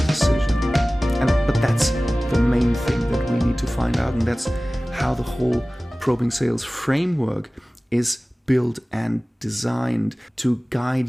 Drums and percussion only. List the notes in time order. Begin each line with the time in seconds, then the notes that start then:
0.09 snare, closed hi-hat, tambourine
0.22 kick, closed hi-hat
0.49 closed hi-hat
0.62 closed hi-hat
0.75 kick, snare, closed hi-hat
0.89 closed hi-hat
1.02 closed hi-hat
1.15 closed hi-hat
1.28 kick, closed hi-hat
1.55 closed hi-hat
1.68 closed hi-hat
1.81 kick, snare, closed hi-hat
2.08 closed hi-hat
2.21 closed hi-hat
2.34 kick, closed hi-hat
2.61 closed hi-hat
2.74 closed hi-hat
2.87 kick, snare, closed hi-hat
3.01 closed hi-hat
3.14 closed hi-hat
3.27 closed hi-hat
3.41 kick, closed hi-hat
3.67 closed hi-hat
3.81 closed hi-hat
3.94 kick, snare, closed hi-hat
4.20 closed hi-hat
4.34 closed hi-hat
4.47 kick, closed hi-hat
4.74 closed hi-hat
4.87 closed hi-hat
5.00 kick, snare, closed hi-hat
5.13 closed hi-hat
5.27 closed hi-hat
5.40 closed hi-hat
5.53 kick, closed hi-hat
5.80 closed hi-hat
5.93 closed hi-hat
6.06 kick, snare, closed hi-hat
6.33 closed hi-hat
6.46 closed hi-hat
6.59 kick, closed hi-hat
6.86 closed hi-hat
6.99 closed hi-hat
7.12 kick, snare, closed hi-hat
7.26 closed hi-hat
7.39 closed hi-hat
7.53 closed hi-hat
7.66 kick, closed hi-hat
7.79 closed hi-hat
7.92 closed hi-hat
8.06 closed hi-hat
8.19 kick, snare, closed hi-hat
8.46 closed hi-hat
8.59 closed hi-hat